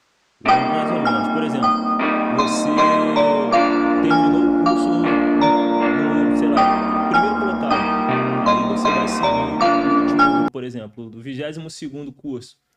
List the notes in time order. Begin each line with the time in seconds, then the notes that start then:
0.46 C3 G3 A#3 G5 D#6
0.51 D#4
1.05 G#5 F6
1.63 G5 D#6
1.99 C3 G3 A#3 D#4
2.39 D#5 C6
2.76 C3 G3 A#3 D#4 D#5 C6
3.16 D5 A#5
3.51 G2 F3 A#3 F5 D6
3.57 D4
4.10 G#5 F6
4.66 F5 D6
5.04 G2 F3 A#3
5.08 D4
5.41 D5 A#5
5.80 G2 F3 A#3
5.84 D4
6.56 C2 C3 G3 A#3 D#4 G5 D#6
7.14 D2 G#5 F6
7.70 C2 G3 A#3 D#4 G5 D#6
8.09 C3 G3 A#3 D#4
8.46 C2 D#5 C6
8.84 C2 C3 G3 A#3 D#5 C6
8.89 D#4
9.23 D#2 D5 A#5
9.60 G1 G2 F3 A#3 F5 D6
9.65 D4
9.99 G1
10.19 G#5 F6
10.36 A#1